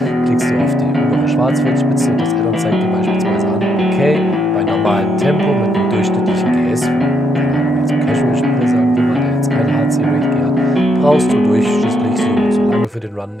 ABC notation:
X:1
M:4/4
L:1/8
Q:"Swing" 1/4=112
K:A
V:1 name="Clean electric guitar" clef=bass
[E,,B,,] [E,,B,,] [E,,C,] [E,,C,] [E,,D,] [E,,D,] [E,,C,] [E,,C,] | [A,,E,] [A,,E,] [A,,F,] [A,,F,] [A,,=G,] [A,,G,] [A,,F,] [A,,F,] | [A,,E,] [A,,E,] [A,,F,] [A,,F,] [A,,=G,] [A,,G,] [A,,F,] [A,,F,] | [E,,B,,] [E,,B,,] [E,,C,] [E,,C,] [E,,D,] [E,,D,] [E,,C,] [E,,C,] |
[E,,B,,] [E,,B,,] [E,,C,] [E,,C,] [E,,D,] [E,,D,] [E,,C,] [E,,C,] | [B,,F,] [B,,F,] [B,,G,] [B,,G,] [B,,A,] [B,,A,] [B,,G,] [B,,G,] |]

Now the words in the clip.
klickst du auf die obere Schwarzfeldspitze und das Addon zeigt dir beispielsweise an, okay, bei normalem Tempo mit einem durchschnittlichen GS von, keine Ahnung, jetzt Casual-Spieler sagen wir mal, der jetzt kein HC-Rate hat, brauchst du durchschnittlich so und so lange für den Run.